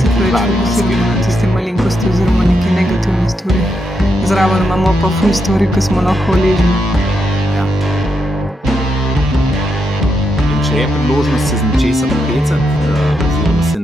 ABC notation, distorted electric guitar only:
X:1
M:4/4
L:1/16
Q:"Swing" 1/4=70
K:G
V:1 name="Distorted electric guitar" clef=bass
_B,,4- B,, A,,2 z A,, A,, A,, =F,2 A,,2 z | G,,2 G,,3 G,, E,2 G,, G,, G,, G,,2 G,, A,,2 | G,,4- G,, G,,2 z C,2 D, C, G,,2 G,,2 | D,2 D,3 D, C2 D, D, D, D,2 D, E,2 |]